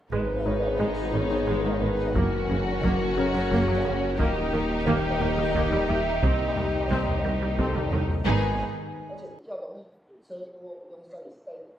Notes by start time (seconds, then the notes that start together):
0.12 G#1 G#2 D#3 G#3 B3 D#4 G#4 B4, taiko
0.46 G#1 G#2 D#3 D#4 C#5
0.80 G#1 G#2 G#3 D#5
1.13 G#1 G#2 D#3 D#4 C#5
1.31 G#2 D#3 D#4
1.47 G#1 G#2 G#3
1.65 G#2 D#3 B3
1.82 G#1 G#2 D#3 B3 B4
2.15 F#1 F#2 F#3 A#3 C#4 F#4 A#4, taiko
2.49 F#1 F#2 C#3 C#4
2.84 F#1 F#2 F#3 A#3, taiko
3.17 F#1 F#2 C#3 C#4 A#4 C#5
3.34 F#2 F#3 C#4
3.51 F#1 F#2 F#3 A#3, taiko
3.68 F#2 F#3 A#3
3.85 F#1 F#2 C#3 A#3
4.19 D#1 D#2 D#3 A#3 D#4 G4 D#5, taiko
4.53 D#2 D#3 A#3
4.87 D#2 D#3 A#3 G5, taiko
5.21 D#2 D#3 A#3 D#5
5.38 D#2 G3 A#3
5.55 D#2 D#3 A#3, taiko
5.72 D#2 G3
5.89 D#2 D#3 G3 G4 E5
6.23 C2 C3 C4 C5 D#5, taiko
6.57 C2 D#3 G3, taiko low
6.91 C2 C3 C4, taiko
7.08 taiko low
7.24 C2 D#3 G3
7.41 C2 G3
7.58 C2 C3 C4 A4, taiko
7.75 C2 D#3 G3, taiko low
7.92 C2 D#3, taiko low
8.09 taiko low
8.26 G#1 G#2 D#3 B3 D#4 G#4 B4 G#5